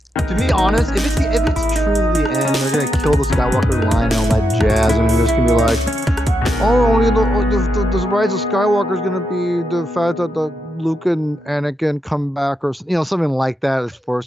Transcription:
0.16 G#1 D#3 A#3 B3 D#4 G#4 A#5 D#6, kick, closed hi-hat
0.20 A#4
0.38 D#2, closed hi-hat
0.49 G#1, kick
0.58 D#4, closed hi-hat
0.69 cross-stick
0.78 G#1, kick, closed hi-hat
0.88 C#4
0.97 D#4, snare, closed hi-hat
1.04 closed hi-hat
1.10 closed hi-hat
1.17 G#1 E5, kick, closed hi-hat
1.37 closed hi-hat
1.47 G#1, kick, cross-stick
1.56 G#1 E4, closed hi-hat
1.63 closed hi-hat
1.69 closed hi-hat
1.76 D#4 D#5, closed hi-hat
1.95 closed hi-hat
2.15 D#4, closed hi-hat
2.25 cross-stick
2.34 D#5, closed hi-hat
2.41 C#4, closed hi-hat
2.48 closed hi-hat
2.54 snare, closed hi-hat
2.59 closed hi-hat
2.65 closed hi-hat
2.67 closed hi-hat
2.69 closed hi-hat
2.74 B3, closed hi-hat
2.80 closed hi-hat
2.87 closed hi-hat
2.93 G#1 B3, kick, closed hi-hat
3.00 cross-stick, closed hi-hat
3.06 closed hi-hat
3.13 G#1, kick, closed hi-hat
3.23 closed hi-hat
3.30 F#1 C#3 F#3 B3 C#4 F#4 C#5 F#5 C#6, kick, closed hi-hat
3.35 B4
3.52 F#2, closed hi-hat
3.63 F#2, kick
3.72 D#4, closed hi-hat
3.82 cross-stick
3.91 F#1, kick, closed hi-hat
4.02 C#4
4.11 E4, snare, closed hi-hat
4.18 closed hi-hat
4.24 closed hi-hat
4.31 F#2 F#5, kick, closed hi-hat
4.50 A#2, closed hi-hat
4.61 F#1, kick, cross-stick
4.70 C#2 F#4, closed hi-hat
4.76 closed hi-hat
4.83 closed hi-hat
4.87 C#3 E3 G#3 E4 G#4 E5, closed hi-hat
4.92 G#4
5.09 open hi-hat
5.29 B1 E4, closed hi-hat
5.48 E5, closed hi-hat
5.59 C#2 D#4, closed hi-hat
5.68 snare, closed hi-hat
5.74 closed hi-hat
5.81 closed hi-hat
5.87 C#4, closed hi-hat
5.93 closed hi-hat
5.98 closed hi-hat
6.02 closed hi-hat
6.07 C#2 C#4, kick
6.17 cross-stick, closed hi-hat
6.27 C#2 F#5, kick, closed hi-hat
6.41 B2 G#3
6.46 G#1 B3 D#4 G#4 A#4 D#5, kick, snare, clap
6.51 A#4

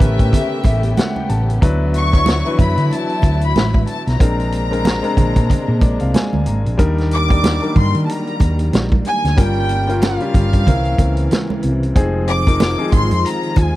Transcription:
Already playing: C#3 A3 B3 C#4 G4 A4 A#4 B4 E5
0.00 A1, kick, closed hi-hat, low conga
0.19 A2, kick, closed hi-hat
0.33 kick, closed hi-hat, low conga
0.64 A1 E5, kick, closed hi-hat, muted conga
0.83 closed hi-hat
0.97 F#5, snare, closed hi-hat, high conga
1.16 G5, high conga
1.29 A1 A5, closed hi-hat
1.50 closed hi-hat
1.61 D2 D3 F#3 D4 E4 B4, kick, closed hi-hat, muted conga
1.94 C#6, closed hi-hat
2.12 F#3 D4 E4 C#5, kick, closed hi-hat
2.26 snare, closed hi-hat, high conga
2.45 E3 D4 E4 B4, closed hi-hat
2.51 F#3
2.59 F#2 B5, kick, closed hi-hat, low conga
2.77 D3, closed hi-hat
2.91 A5, closed hi-hat, muted conga
3.09 closed hi-hat
3.22 D2, kick, closed hi-hat, muted conga
3.41 B5, closed hi-hat
3.56 A1, snare, closed hi-hat, high conga
3.74 kick, high conga
3.87 A5, closed hi-hat
4.07 B1 A#5, snare, closed hi-hat
4.19 A#1 C3 G#3 A#3 C4 D4 A#4, kick, closed hi-hat, muted conga
4.40 closed hi-hat
4.52 closed hi-hat
4.71 G#3 C4 D4 A#4, closed hi-hat
4.85 snare, closed hi-hat, high conga
5.03 G#3 C4 D4 A#4, closed hi-hat
5.17 A#1, kick, closed hi-hat, low conga
5.36 A#2, kick, closed hi-hat
5.50 kick, closed hi-hat, low conga
5.68 A#2
5.81 A#1 D5, kick, closed hi-hat, muted conga
6.00 C2 F5, closed hi-hat
6.14 G#5, snare, closed hi-hat, high conga
6.33 D2, high conga
6.46 G#1 A#5, closed hi-hat
6.66 A#1, closed hi-hat
6.77 D#2 D#3 G3 D4 D#4 A#4, kick, closed hi-hat, muted conga
6.98 snare, closed hi-hat
7.11 D6, closed hi-hat
7.29 G3 D4 D#4 A#4, kick, closed hi-hat
7.44 snare, closed hi-hat, high conga
7.61 F#3 D4 D#4 A#4, closed hi-hat
7.68 G3
7.76 G2 C6, kick, open hi-hat, low conga
7.95 D#3, closed hi-hat
8.05 A5
8.09 A#5, closed hi-hat
8.27 closed hi-hat
8.40 D#2, kick, closed hi-hat, muted conga
8.59 closed hi-hat
8.73 A#1, snare, closed hi-hat, high conga
8.92 kick, high conga
9.05 G#5, closed hi-hat
9.24 D2, snare, closed hi-hat
9.37 G1 C#3 G3 C#4 F4 A#4 G5, kick, closed hi-hat, muted conga
9.69 closed hi-hat
9.87 G3 C#4 F4 A#4, closed hi-hat
10.02 F5, snare, closed hi-hat, high conga
10.20 G3 C#4 F4 G4, closed hi-hat
10.34 G1, kick, closed hi-hat, low conga
10.53 G2, kick, closed hi-hat
10.67 C2 C3 C#3 E3 C4 C#4 A#4, kick, closed hi-hat, muted conga, low conga
10.85 closed hi-hat
10.98 C#2, kick, closed hi-hat, muted conga
11.17 closed hi-hat
11.31 snare, closed hi-hat, high conga
11.50 high conga
11.63 C2, closed hi-hat
11.83 closed hi-hat
11.95 F1 D#3 F3 G#3 C4 D#4 F4 G#4, kick, closed hi-hat, muted conga
12.28 D6, closed hi-hat
12.46 F3 C4 D#4 A#4, kick, closed hi-hat
12.60 snare, closed hi-hat, high conga
12.78 F3 C4 D#4 G#4
12.92 G#1 C6, kick, closed hi-hat, low conga
13.11 F2, closed hi-hat
13.26 A#5, closed hi-hat
13.43 closed hi-hat
13.56 D#2 G#5, kick, closed hi-hat, muted conga

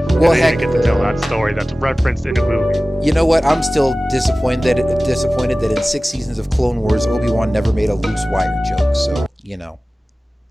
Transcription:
0.07 E1 E3 D4, kick, closed hi-hat
0.11 D3 G#3 C#4 F#4 G#4 B4
0.17 C#5
0.47 closed hi-hat
0.85 F#1, kick, closed hi-hat
1.22 E1, clap, closed hi-hat
1.60 closed hi-hat
1.98 E1, kick, closed hi-hat
2.31 G3 F#4
2.36 G1 A4 D5, kick, closed hi-hat
2.41 B4
2.74 closed hi-hat
3.12 F#1, kick, closed hi-hat
3.49 F#5, cross-stick, closed hi-hat
3.87 closed hi-hat
4.25 F#1 E5, kick, closed hi-hat
4.59 E3 D4, closed hi-hat
4.63 E1 F#4 D5
4.69 G4
5.00 closed hi-hat
5.39 F#1, closed hi-hat
5.76 F#1, cross-stick, closed hi-hat
6.13 F#1, closed hi-hat
6.52 kick, closed hi-hat
6.85 B2
6.89 B1 A3 D4 D5, kick, closed hi-hat
6.95 D5
7.27 closed hi-hat
7.65 A1, kick, closed hi-hat
8.03 F#5, cross-stick, closed hi-hat
8.40 closed hi-hat
8.78 C#2 D5, kick, closed hi-hat
9.11 D3 B3
9.16 D2 F#4 E5, closed hi-hat
9.22 E5

